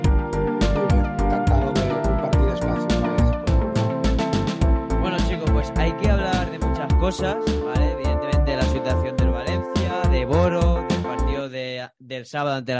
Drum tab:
HH |x-x-x-x-x-x-x-x-|x-x-x-x-x-x-x-x-|x-x-x-x-x-x-x-x-|x-x-x-x-x-x-x-x-|
SD |----o-------o---|----o---o-o-oooo|----o-------o---|----o-------o---|
BD |o-----o---o-----|o-----o-o-------|o-----o---o-----|o-----o---o-----|

HH |x-x-x-x-x-x-x-x-|
SD |----o-------o---|
BD |o-----o---o-----|